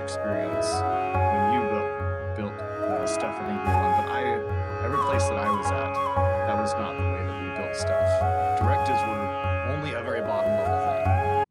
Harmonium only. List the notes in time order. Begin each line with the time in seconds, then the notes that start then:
0.22 D#4
0.43 E4
0.85 F#4
1.26 G#4
2.73 D#4
2.95 E4
3.06 E4
3.36 F#4
3.78 G#4
3.90 G#4
5.02 C#5
5.22 G#4
5.54 C#5
5.62 B4 C#5
5.74 G#4
5.80 G#4
6.06 C#5
6.17 B4
11.18 G#4